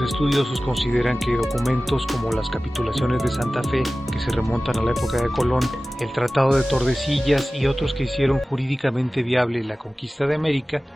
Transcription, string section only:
0, 0, Header, 1, 2, 480
1, 0, Start_track
1, 0, Key_signature, 3, "minor"
1, 0, Tempo, 441176
1, 1319, Time_signature, 4, 2, 24, 8
1, 9179, End_track
2, 0, Start_track
2, 0, Title_t, "String section"
2, 0, Program_c, 0, 48
2, 0, Note_on_c, 0, 49, 73
2, 0, Note_on_c, 0, 54, 70
2, 0, Note_on_c, 0, 57, 69
2, 0, Note_on_c, 0, 66, 86
2, 3195, Note_off_c, 0, 54, 0
2, 3196, Note_off_c, 0, 49, 0
2, 3200, Note_off_c, 0, 57, 0
2, 3200, Note_off_c, 0, 66, 0
2, 3239, Note_on_c, 0, 64, 88
2, 3240, Note_on_c, 0, 49, 76
2, 3240, Note_on_c, 0, 52, 72
2, 3240, Note_on_c, 0, 56, 69
2, 7041, Note_off_c, 0, 49, 0
2, 7041, Note_off_c, 0, 52, 0
2, 7041, Note_off_c, 0, 56, 0
2, 7041, Note_off_c, 0, 64, 0
2, 9179, End_track
0, 0, End_of_file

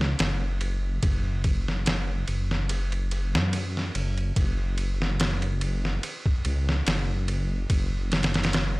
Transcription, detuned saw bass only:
0, 0, Header, 1, 2, 480
1, 0, Start_track
1, 0, Tempo, 833333
1, 595, Time_signature, 4, 2, 24, 8
1, 5065, End_track
2, 0, Start_track
2, 0, Title_t, "Detuned saw bass"
2, 0, Program_c, 0, 39
2, 0, Note_on_c, 0, 37, 79
2, 89, Note_off_c, 0, 37, 0
2, 114, Note_on_c, 0, 30, 85
2, 573, Note_off_c, 0, 30, 0
2, 593, Note_on_c, 0, 30, 94
2, 1293, Note_off_c, 0, 30, 0
2, 1313, Note_on_c, 0, 30, 85
2, 1927, Note_on_c, 0, 42, 96
2, 1936, Note_off_c, 0, 30, 0
2, 2255, Note_off_c, 0, 42, 0
2, 2276, Note_on_c, 0, 30, 94
2, 2489, Note_off_c, 0, 30, 0
2, 2513, Note_on_c, 0, 30, 87
2, 3453, Note_off_c, 0, 30, 0
2, 3718, Note_on_c, 0, 37, 80
2, 3930, Note_off_c, 0, 37, 0
2, 3957, Note_on_c, 0, 30, 91
2, 4415, Note_off_c, 0, 30, 0
2, 4433, Note_on_c, 0, 30, 90
2, 5065, Note_off_c, 0, 30, 0
2, 5065, End_track
0, 0, End_of_file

